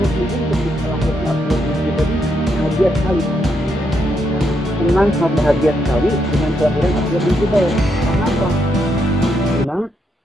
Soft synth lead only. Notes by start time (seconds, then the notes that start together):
0.05 A#4
1.02 D5
1.99 D#5
2.46 D5
2.72 D5
3.92 A4
4.88 C#5
5.84 F#5
8.26 B3
8.75 E4
8.99 E4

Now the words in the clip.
muslimin ketika lahirnya Abdullah bin Zubair ini sangat bahagia sekali teman-teman. Ya. Sangat senang, sangat bahagia sekali dengan kelahiran Abdullah bin Zubair. Karena apa? Karena